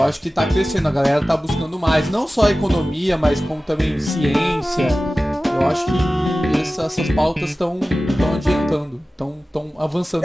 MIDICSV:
0, 0, Header, 1, 6, 480
1, 0, Start_track
1, 0, Tempo, 549451
1, 1394, Time_signature, 4, 2, 24, 8
1, 8603, End_track
2, 0, Start_track
2, 0, Title_t, "Trombone"
2, 0, Program_c, 0, 57
2, 3796, Note_on_c, 0, 69, 109
2, 4030, Note_on_c, 0, 65, 93
2, 4044, Note_off_c, 0, 69, 0
2, 4267, Note_on_c, 0, 62, 91
2, 4280, Note_off_c, 0, 65, 0
2, 4501, Note_off_c, 0, 62, 0
2, 4506, Note_on_c, 0, 62, 91
2, 4747, Note_on_c, 0, 65, 105
2, 4760, Note_off_c, 0, 62, 0
2, 4980, Note_off_c, 0, 65, 0
2, 4985, Note_on_c, 0, 65, 92
2, 5130, Note_on_c, 0, 66, 84
2, 5143, Note_off_c, 0, 65, 0
2, 6092, Note_off_c, 0, 66, 0
2, 7154, Note_on_c, 0, 62, 80
2, 7304, Note_off_c, 0, 62, 0
2, 7384, Note_on_c, 0, 62, 90
2, 7610, Note_off_c, 0, 62, 0
2, 8603, End_track
3, 0, Start_track
3, 0, Title_t, "Clean electric guitar"
3, 0, Program_c, 1, 27
3, 349, Note_on_c, 1, 69, 101
3, 351, Note_on_c, 1, 65, 93
3, 360, Note_on_c, 1, 59, 73
3, 430, Note_off_c, 1, 59, 0
3, 433, Note_off_c, 1, 65, 0
3, 437, Note_off_c, 1, 69, 0
3, 440, Note_on_c, 1, 59, 87
3, 444, Note_on_c, 1, 65, 91
3, 448, Note_on_c, 1, 69, 111
3, 621, Note_off_c, 1, 59, 0
3, 623, Note_off_c, 1, 65, 0
3, 625, Note_off_c, 1, 69, 0
3, 1301, Note_on_c, 1, 65, 89
3, 1301, Note_on_c, 1, 69, 94
3, 1308, Note_on_c, 1, 59, 76
3, 1396, Note_off_c, 1, 65, 0
3, 1396, Note_off_c, 1, 69, 0
3, 1399, Note_off_c, 1, 59, 0
3, 1635, Note_on_c, 1, 59, 103
3, 1642, Note_on_c, 1, 65, 104
3, 1646, Note_on_c, 1, 69, 92
3, 1806, Note_off_c, 1, 59, 0
3, 1810, Note_off_c, 1, 65, 0
3, 1812, Note_off_c, 1, 69, 0
3, 2115, Note_on_c, 1, 69, 101
3, 2123, Note_on_c, 1, 65, 98
3, 2126, Note_on_c, 1, 59, 109
3, 2286, Note_off_c, 1, 69, 0
3, 2291, Note_off_c, 1, 65, 0
3, 2292, Note_off_c, 1, 59, 0
3, 2350, Note_on_c, 1, 59, 93
3, 2352, Note_on_c, 1, 65, 93
3, 2359, Note_on_c, 1, 69, 101
3, 2523, Note_off_c, 1, 59, 0
3, 2524, Note_off_c, 1, 65, 0
3, 2528, Note_off_c, 1, 69, 0
3, 2839, Note_on_c, 1, 59, 101
3, 2846, Note_on_c, 1, 65, 100
3, 2852, Note_on_c, 1, 69, 108
3, 3008, Note_off_c, 1, 59, 0
3, 3012, Note_off_c, 1, 65, 0
3, 3016, Note_off_c, 1, 69, 0
3, 3552, Note_on_c, 1, 54, 85
3, 3557, Note_on_c, 1, 60, 84
3, 3563, Note_on_c, 1, 66, 80
3, 3737, Note_off_c, 1, 54, 0
3, 3740, Note_off_c, 1, 60, 0
3, 3742, Note_off_c, 1, 66, 0
3, 4174, Note_on_c, 1, 65, 75
3, 4179, Note_on_c, 1, 60, 89
3, 4185, Note_on_c, 1, 54, 70
3, 4263, Note_off_c, 1, 54, 0
3, 4269, Note_off_c, 1, 60, 0
3, 4272, Note_off_c, 1, 65, 0
3, 4274, Note_on_c, 1, 54, 80
3, 4280, Note_on_c, 1, 60, 87
3, 4282, Note_on_c, 1, 65, 94
3, 4457, Note_off_c, 1, 54, 0
3, 4460, Note_off_c, 1, 60, 0
3, 4462, Note_off_c, 1, 65, 0
3, 5128, Note_on_c, 1, 65, 88
3, 5136, Note_on_c, 1, 60, 79
3, 5140, Note_on_c, 1, 54, 73
3, 5293, Note_off_c, 1, 65, 0
3, 5297, Note_off_c, 1, 60, 0
3, 5299, Note_off_c, 1, 54, 0
3, 5462, Note_on_c, 1, 54, 84
3, 5468, Note_on_c, 1, 60, 101
3, 5468, Note_on_c, 1, 65, 106
3, 5651, Note_off_c, 1, 54, 0
3, 5654, Note_off_c, 1, 60, 0
3, 5654, Note_off_c, 1, 65, 0
3, 6092, Note_on_c, 1, 65, 94
3, 6098, Note_on_c, 1, 60, 83
3, 6105, Note_on_c, 1, 54, 70
3, 6250, Note_off_c, 1, 65, 0
3, 6253, Note_off_c, 1, 60, 0
3, 6257, Note_off_c, 1, 54, 0
3, 6911, Note_on_c, 1, 54, 84
3, 6918, Note_on_c, 1, 60, 83
3, 6923, Note_on_c, 1, 65, 95
3, 7095, Note_off_c, 1, 54, 0
3, 7099, Note_off_c, 1, 60, 0
3, 7101, Note_off_c, 1, 65, 0
3, 7143, Note_on_c, 1, 54, 79
3, 7154, Note_on_c, 1, 60, 76
3, 7158, Note_on_c, 1, 65, 84
3, 7310, Note_off_c, 1, 54, 0
3, 7316, Note_off_c, 1, 60, 0
3, 7318, Note_off_c, 1, 65, 0
3, 7393, Note_on_c, 1, 54, 73
3, 7401, Note_on_c, 1, 60, 89
3, 7407, Note_on_c, 1, 65, 93
3, 7555, Note_off_c, 1, 54, 0
3, 7559, Note_off_c, 1, 60, 0
3, 7562, Note_off_c, 1, 65, 0
3, 8603, End_track
4, 0, Start_track
4, 0, Title_t, "Slap bass"
4, 0, Program_c, 2, 36
4, 343, Note_on_c, 2, 43, 97
4, 426, Note_off_c, 2, 43, 0
4, 678, Note_on_c, 2, 31, 87
4, 805, Note_off_c, 2, 31, 0
4, 1060, Note_on_c, 2, 33, 99
4, 1145, Note_off_c, 2, 33, 0
4, 1300, Note_on_c, 2, 29, 80
4, 1385, Note_off_c, 2, 29, 0
4, 1637, Note_on_c, 2, 31, 109
4, 1807, Note_off_c, 2, 31, 0
4, 2117, Note_on_c, 2, 31, 107
4, 2287, Note_off_c, 2, 31, 0
4, 2355, Note_on_c, 2, 31, 89
4, 2526, Note_off_c, 2, 31, 0
4, 2834, Note_on_c, 2, 31, 90
4, 3005, Note_off_c, 2, 31, 0
4, 3315, Note_on_c, 2, 38, 114
4, 3528, Note_off_c, 2, 38, 0
4, 3702, Note_on_c, 2, 38, 89
4, 3785, Note_off_c, 2, 38, 0
4, 3794, Note_on_c, 2, 50, 120
4, 3922, Note_off_c, 2, 50, 0
4, 4181, Note_on_c, 2, 50, 86
4, 4265, Note_off_c, 2, 50, 0
4, 4517, Note_on_c, 2, 38, 103
4, 4643, Note_off_c, 2, 38, 0
4, 4897, Note_on_c, 2, 41, 96
4, 4982, Note_off_c, 2, 41, 0
4, 5134, Note_on_c, 2, 36, 88
4, 5236, Note_off_c, 2, 36, 0
4, 5236, Note_on_c, 2, 38, 105
4, 5448, Note_off_c, 2, 38, 0
4, 5619, Note_on_c, 2, 38, 95
4, 5703, Note_off_c, 2, 38, 0
4, 5709, Note_on_c, 2, 50, 110
4, 5839, Note_off_c, 2, 50, 0
4, 6095, Note_on_c, 2, 50, 98
4, 6181, Note_off_c, 2, 50, 0
4, 6197, Note_on_c, 2, 38, 88
4, 6323, Note_off_c, 2, 38, 0
4, 6429, Note_on_c, 2, 50, 95
4, 6558, Note_off_c, 2, 50, 0
4, 6907, Note_on_c, 2, 38, 85
4, 7037, Note_off_c, 2, 38, 0
4, 7051, Note_on_c, 2, 36, 82
4, 7138, Note_off_c, 2, 36, 0
4, 7154, Note_on_c, 2, 38, 96
4, 7304, Note_off_c, 2, 38, 0
4, 7395, Note_on_c, 2, 38, 92
4, 7616, Note_off_c, 2, 38, 0
4, 8603, End_track
5, 0, Start_track
5, 0, Title_t, "Muted slap bass strokes"
5, 200, Note_on_c, 9, 29, 48
5, 288, Note_off_c, 9, 29, 0
5, 586, Note_on_c, 9, 29, 53
5, 674, Note_off_c, 9, 29, 0
5, 918, Note_on_c, 9, 29, 44
5, 1005, Note_off_c, 9, 29, 0
5, 4036, Note_on_c, 9, 29, 46
5, 4124, Note_off_c, 9, 29, 0
5, 4420, Note_on_c, 9, 29, 44
5, 4507, Note_off_c, 9, 29, 0
5, 4756, Note_on_c, 9, 29, 42
5, 4843, Note_off_c, 9, 29, 0
5, 5955, Note_on_c, 9, 29, 50
5, 6042, Note_off_c, 9, 29, 0
5, 8603, End_track
6, 0, Start_track
6, 0, Title_t, "Drums"
6, 200, Note_on_c, 9, 42, 67
6, 287, Note_off_c, 9, 42, 0
6, 435, Note_on_c, 9, 42, 98
6, 441, Note_on_c, 9, 36, 99
6, 522, Note_off_c, 9, 42, 0
6, 529, Note_off_c, 9, 36, 0
6, 675, Note_on_c, 9, 42, 61
6, 762, Note_off_c, 9, 42, 0
6, 912, Note_on_c, 9, 42, 107
6, 923, Note_on_c, 9, 38, 101
6, 923, Note_on_c, 9, 39, 88
6, 999, Note_off_c, 9, 42, 0
6, 1010, Note_off_c, 9, 38, 0
6, 1010, Note_off_c, 9, 39, 0
6, 1154, Note_on_c, 9, 42, 77
6, 1241, Note_off_c, 9, 42, 0
6, 1632, Note_on_c, 9, 49, 84
6, 1635, Note_on_c, 9, 36, 121
6, 1640, Note_on_c, 9, 38, 101
6, 1720, Note_off_c, 9, 49, 0
6, 1722, Note_off_c, 9, 36, 0
6, 1728, Note_off_c, 9, 38, 0
6, 2114, Note_on_c, 9, 36, 93
6, 2120, Note_on_c, 9, 38, 106
6, 2201, Note_off_c, 9, 36, 0
6, 2207, Note_off_c, 9, 38, 0
6, 2353, Note_on_c, 9, 36, 110
6, 2356, Note_on_c, 9, 38, 105
6, 2440, Note_off_c, 9, 36, 0
6, 2443, Note_off_c, 9, 38, 0
6, 2831, Note_on_c, 9, 49, 82
6, 2834, Note_on_c, 9, 36, 111
6, 2839, Note_on_c, 9, 38, 106
6, 2918, Note_off_c, 9, 49, 0
6, 2921, Note_off_c, 9, 36, 0
6, 2926, Note_off_c, 9, 38, 0
6, 3313, Note_on_c, 9, 42, 94
6, 3315, Note_on_c, 9, 36, 107
6, 3401, Note_off_c, 9, 42, 0
6, 3402, Note_off_c, 9, 36, 0
6, 3556, Note_on_c, 9, 42, 62
6, 3643, Note_off_c, 9, 42, 0
6, 3791, Note_on_c, 9, 42, 79
6, 3801, Note_on_c, 9, 38, 120
6, 3801, Note_on_c, 9, 39, 86
6, 3878, Note_off_c, 9, 42, 0
6, 3888, Note_off_c, 9, 38, 0
6, 3888, Note_off_c, 9, 39, 0
6, 4037, Note_on_c, 9, 42, 64
6, 4125, Note_off_c, 9, 42, 0
6, 4271, Note_on_c, 9, 42, 104
6, 4278, Note_on_c, 9, 36, 100
6, 4358, Note_off_c, 9, 42, 0
6, 4365, Note_off_c, 9, 36, 0
6, 4514, Note_on_c, 9, 42, 57
6, 4516, Note_on_c, 9, 36, 78
6, 4602, Note_off_c, 9, 42, 0
6, 4603, Note_off_c, 9, 36, 0
6, 4656, Note_on_c, 9, 42, 55
6, 4743, Note_off_c, 9, 42, 0
6, 4751, Note_on_c, 9, 42, 93
6, 4762, Note_on_c, 9, 38, 105
6, 4762, Note_on_c, 9, 39, 90
6, 4838, Note_off_c, 9, 42, 0
6, 4849, Note_off_c, 9, 38, 0
6, 4849, Note_off_c, 9, 39, 0
6, 4991, Note_on_c, 9, 46, 66
6, 5078, Note_off_c, 9, 46, 0
6, 5233, Note_on_c, 9, 42, 92
6, 5234, Note_on_c, 9, 36, 121
6, 5320, Note_off_c, 9, 42, 0
6, 5322, Note_off_c, 9, 36, 0
6, 5476, Note_on_c, 9, 42, 60
6, 5563, Note_off_c, 9, 42, 0
6, 5707, Note_on_c, 9, 42, 89
6, 5717, Note_on_c, 9, 38, 116
6, 5717, Note_on_c, 9, 39, 96
6, 5794, Note_off_c, 9, 42, 0
6, 5804, Note_off_c, 9, 38, 0
6, 5804, Note_off_c, 9, 39, 0
6, 5947, Note_on_c, 9, 42, 67
6, 6034, Note_off_c, 9, 42, 0
6, 6195, Note_on_c, 9, 36, 82
6, 6282, Note_off_c, 9, 36, 0
6, 6825, Note_on_c, 9, 38, 81
6, 6913, Note_off_c, 9, 38, 0
6, 7066, Note_on_c, 9, 38, 95
6, 7152, Note_on_c, 9, 36, 110
6, 7154, Note_off_c, 9, 38, 0
6, 7161, Note_on_c, 9, 38, 89
6, 7240, Note_off_c, 9, 36, 0
6, 7249, Note_off_c, 9, 38, 0
6, 7392, Note_on_c, 9, 36, 100
6, 7393, Note_on_c, 9, 49, 89
6, 7480, Note_off_c, 9, 36, 0
6, 7480, Note_off_c, 9, 49, 0
6, 8603, End_track
0, 0, End_of_file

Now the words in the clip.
acho que está crescendo, a galera está buscando mais, não só economia, mas como também ciência. Eu acho que essa, essas pautas estão tão adiantando, estão avançando.